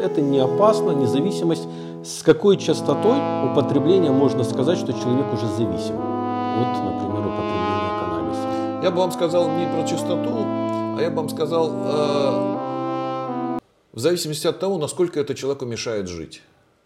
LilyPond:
<<
  \new Staff \with { instrumentName = "French horn" } { \time 6/8 \key a \minor \tempo 4. = 54 gis'2~ gis'8 r8 | e'2.~ | e'2. | e'2.~ |
e'2~ e'8 r8 | d'4. e'4. | }
  \new Staff \with { instrumentName = "French horn" } { \time 6/8 \key a \minor b2~ b8 r8 | c'2. | e'4. f'8 e'8 d'8 | e'8 f'8 e'4. r8 |
d'4. c'8 e'8 c'8 | d'4. e'4. | }
  \new Staff \with { instrumentName = "French horn" } { \time 6/8 \key a \minor b2~ b8 r8 | e4. a4 g8 | gis4 a8 b4. | gis4. c'4 b8 |
c'4 d'8 e'4 r8 | g4. c'4 b8 | }
  \new Staff \with { instrumentName = "French horn" } { \clef bass \time 6/8 \key a \minor e2~ e8 r8 | a,2. | gis,2.~ | gis,2~ gis,8 r8 |
a,2. | b,4. c4. | }
>>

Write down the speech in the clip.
это не опасно, независимость. С какой частотой употребления можно сказать, что человек уже зависим от, например, употребления каннабиса? Я бы вам сказал не про частоту, а я бы вам сказал э, в зависимости от того, насколько это человеку мешает жить.